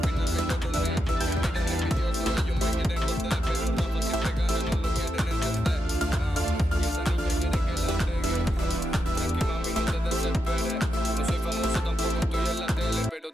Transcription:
<<
  \new Staff \with { instrumentName = "Grand piano" } { \time 4/4 \key a \minor \tempo 4 = 128 e'''8. e'''16 r8 e'''16 r8 e'''16 g'''8. a'''8. | e'''8. e'''16 r8 e'''16 r8 e'''16 r8. e'''16 r8 | e'''8. e'''16 r8 e'''16 r8 e'''16 r8. e'''16 r8 | f'''8. f'''16 r8 f'''16 r8 f'''16 r8. f'''16 r8 |
e'''8. e'''16 r8 e'''16 r8 e'''16 r8. e'''16 r8 | e'''8. e'''16 r8 e'''16 r8 e'''16 r8. e'''16 r8 | e'''8. e'''16 r8 e'''16 r8 e'''16 r8. e'''16 r8 | }
  \new Staff \with { instrumentName = "Supersaw synth" } { \time 4/4 \key a \minor <g d' e' b' e''>8. <g d' e' b' e''>16 r8 <g d' e' b' e''>16 r8 <g d' e' b' e''>16 <g d' e' b' g''>8. <g d' e' b' a''>8. | <a e' g' c'' e''>8. <a e' g' c'' e''>16 r8 <a e' g' c'' e''>16 r8 <a e' g' c'' e''>16 r8. <a e' g' c'' e''>16 r8 | <a e' g' c'' e''>8. <a e' g' c'' e''>16 r8 <a e' g' c'' e''>16 r8 <a e' g' c'' e''>16 r8. <a e' g' c'' e''>16 r8 | <a d' f' d'' f''>8. <a d' f' d'' f''>16 r8 <a d' f' d'' f''>16 r8 <a d' f' d'' f''>16 r8. <a d' f' d'' f''>16 r8 |
<g d' e' b' e''>8. <g d' e' b' e''>16 r8 <g d' e' b' e''>16 r8 <g d' e' b' e''>16 r8. <g d' e' b' e''>16 r8 | <a e' g' c'' e''>8. <a e' g' c'' e''>16 r8 <a e' g' c'' e''>16 r8 <a e' g' c'' e''>16 r8. <a e' g' c'' e''>16 r8 | <a e' g' c'' e''>8. <a e' g' c'' e''>16 r8 <a e' g' c'' e''>16 r8 <a e' g' c'' e''>16 r8. <a e' g' c'' e''>16 r8 | }
  \new Staff \with { instrumentName = "Analog synth pad" } { \time 4/4 \key a \minor << { g'1~ | g'1 | a'1 | a'1 |
g'1~ | g'1~ | g'1 | } \\ { <e b d'>1 | <a c'>1~ | <a c'>1 | <d d' f'>1 |
<e b>1 | <a c'>1~ | <a c'>1 | } >> }
  \new Staff \with { instrumentName = "Sub bass" } { \clef bass \time 4/4 \key a \minor e,8. e,8. e,8. e,16 e,8. e,8. | a,,8. a,,8. a,,8. a,,16 r8. a,,8. | a,,8. a,,8. a,,8. a,,16 r8. a,8. | d,8. d,8. d,8. d,16 r8. d,8. |
e,8. e,8. e,8. e,16 r8. e,8. | a,,8. a,,8. a,,8. a,,16 r8. a,,8. | a,,8. a,,8. a,,8. a,,16 r8. a,8. | }
  \new DrumStaff \with { instrumentName = "Drums" } \drummode { \time 4/4 <hh bd>8 hho16 hh16 <hc hh bd>16 hh16 hho16 hh16 <hh bd>16 hh16 hho16 hh16 <hc hh bd>8 hho16 hh16 | <hh bd>8 hho16 hh16 <hc hh bd>8 hho16 hh16 <hh bd>8 hho16 hh16 <hc hh bd>8 hho16 hh16 | <hh bd>8 hho16 hh16 <hc hh bd>8 hho16 hh16 <hh bd>8 hho16 hh16 <hc hh bd>8 hho16 hh16 | <hh bd>8 hho16 hh16 <hc hh bd>8 hho16 hh16 <hh bd>8 hho16 hh16 <hc hh bd>8 hho16 hh16 |
<hh bd>8 hho16 hh16 <hc hh bd>8 hho16 hh16 <hh bd>8 hho16 hh16 <hc hh bd>8 hho16 hh16 | <hh bd>8 hho16 hh16 <hc hh bd>8 hho16 hh16 <hh bd>8 hho16 hh16 <hc hh bd>8 hho16 hh16 | <hh bd>8 hho16 hh16 <hc hh bd>8 hho16 hh16 <hh bd>8 hho16 hh16 <hc hh bd>8 hho16 hh16 | }
>>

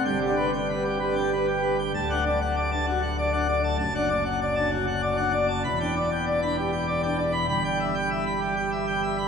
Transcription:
<<
  \new Staff \with { instrumentName = "Pipe organ" } { \time 3/4 \key g \major \tempo 4 = 97 << { g''16 g'16 b'16 g''16 b'16 g'16 b'16 g''16 b'16 g'16 b'16 g''16 | \key d \major a''16 fis''16 d''16 fis''16 d''16 a''16 fis'16 fis''16 d''16 fis''16 d''16 a''16 | a''16 fis''16 d''16 fis''16 d''16 a''16 fis'16 fis''16 d''16 fis''16 d''16 a''16 | b''16 g''16 d''16 g''16 d''16 b''16 g'16 g''16 d''16 g''16 d''16 b''16 |
b''16 g''16 e''16 g''16 e''16 b''16 g'16 g''16 e''16 g''16 e''16 b''16 | } \\ { \tuplet 3/2 { g,8 d'8 r8 r4 d'8 } r4 | d,16 d'16 r8. d'16 r8. d'16 r8 | fis,16 d'16 r8. d'16 r8. d'16 r8 | e,16 d'16 r8. d'16 r8. d'16 r8 |
g,2. | } >> }
  \new Staff \with { instrumentName = "Pipe organ" } { \clef bass \time 3/4 \key g \major g,,2. | \key d \major d,,2. | fis,,2. | e,,2. |
g,,2. | }
>>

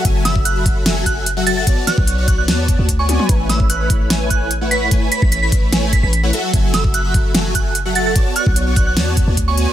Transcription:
<<
  \new Staff \with { instrumentName = "Synth bell" } { \time 4/4 \key a \major \tempo 4 = 148 r8 e'''8 fis'''8 r4 fis'''8 r8 a'''16 a'''16 | r8 fis'''4 fis'''16 fis'''16 r4 r16 cis'''8. | r8 e'''8 fis'''8 r4 fis'''8 r8 b'''8 | r8 b'''16 b'''16 b'''16 b'''16 r4 b'''16 b'''16 r4 |
r8 e'''8 fis'''8 r4 fis'''8 r8 a'''16 a'''16 | r8 fis'''4 fis'''16 fis'''16 r4 r16 cis'''8. | }
  \new Staff \with { instrumentName = "Analog polysynth" } { \time 4/4 \key a \major <fis fis' a' e'' gis''>8 <fis fis' a' e'' b''>8. <fis fis' a' e'' b''>8. <fis fis' a' e'' gis''>4 r16 <fis fis' a' e'' fis''>16 <fis fis' a' e'' fis''>8 | <b fis' cis'' d'' a''>8 <b fis' cis'' d'' cis'''>8. <b fis' cis'' d'' cis'''>8. <b fis' cis'' d'' a''>4 r16 <b fis' cis'' d'' gis''>16 <b fis' cis'' d'' gis''>8 | <a e' b' cis'' gis''>8 <a e' b' cis'' b''>8. <a e' b' cis'' b''>8. <a e' b' cis'' gis''>4 r16 <a e' b' cis'' fis''>16 <a e' b' cis'' fis''>8 | <a e' b' cis'' gis''>8 <a e' b' cis'' b''>8. <a e' b' cis'' b''>8. <a e' b' cis'' gis''>4 r16 <a e' b' cis'' fis''>16 <fis fis' a' e'' fis''>8 |
<a' e'' gis''>8 <fis fis' a' e'' b''>8. <fis fis' a' e'' b''>8. <fis fis' a' e'' gis''>4 r16 <fis fis' a' e'' fis''>16 <fis fis' a' e'' fis''>8 | <b fis' cis'' d'' a''>8 <b fis' cis'' d'' cis'''>8. <b fis' cis'' d'' cis'''>8. <b fis' cis'' d'' a''>4 r16 <b fis' cis'' d'' gis''>16 <b fis' cis'' d'' gis''>8 | }
  \new Staff \with { instrumentName = "808-style bass" } { \clef bass \time 4/4 \key a \major fis,,1 | r8. b,,4~ b,,16 e,8. d,4 r16 | a,,1~ | a,,8 r16 a,,2 a,,8. r8 |
fis,,1 | r8. b,,4~ b,,16 e,8. d,4 r16 | }
  \new DrumStaff \with { instrumentName = "Drums" } \drummode { \time 4/4 <hh bd>8 <hh sn>16 bd16 hh8 <hh bd>8 <hh sn>8 <hh bd>8 hh8 hh8 | <hh bd>8 <hh sn>16 bd16 hh8 <hh bd>8 <hh sn>8 <hh bd>8 <hh bd>8 <hh tommh>16 toml16 | <hh bd>8 <hh sn>16 bd16 hh8 <hh bd>8 <hh sn>8 <hh bd>8 hh8 hh8 | <hh bd>8 hh16 bd16 hh8 <hh bd>8 <hh sn>8 <hh bd>8 hh8 hh8 |
<hh bd>8 <hh sn>16 bd16 hh8 <hh bd>8 <hh sn>8 <hh bd>8 hh8 hh8 | <hh bd>8 hh16 bd16 hh8 <hh bd>8 <hh sn>8 <hh bd>8 <hh bd>8 hh8 | }
>>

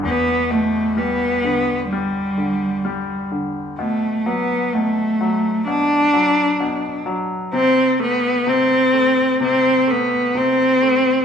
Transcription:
<<
  \new Staff \with { instrumentName = "Cello" } { \time 4/4 \key e \minor \tempo 4 = 64 b8 a8 b4 g4. r8 | a8 b8 a4 d'4. r8 | c'8 b8 c'4 c'8 b8 c'4 | }
  \new Staff \with { instrumentName = "Grand piano" } { \clef bass \time 4/4 \key e \minor e,8 b,8 g8 d8 g8 d8 g8 d8 | b,8 fis8 b,8 fis8 b,8 fis8 b,8 fis8 | c8 a8 c8 a8 c8 a8 c8 a8 | }
>>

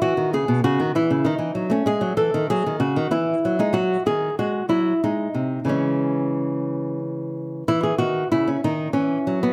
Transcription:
\new Staff \with { instrumentName = "Nylon-string guitar" } { \clef bass \time 3/4 \key cis \minor \tempo 4 = 95 << { fis'8 gis'8 fis'8 e'8 dis'8. cis'16 | gis'8 a'8 gis'8 fis'8 e'8. dis'16 | fis'8 gis'8 fis'8 e'8 dis'4 | cis'2 r4 |
e'16 gis'16 fis'8 e'16 cis'16 dis'8 cis'8. b16 | } \\ { e16 dis16 cis16 b,16 cis16 dis16 e16 cis16 dis16 e16 fis16 a16 | gis16 fis16 e16 dis16 fis16 dis16 cis16 dis16 e8 fis16 gis16 | fis8 dis8 gis8 fis8 gis8 bis,8 | <cis e gis>2. |
e8 dis8 cis8 dis8 e8 fis8 | } >> }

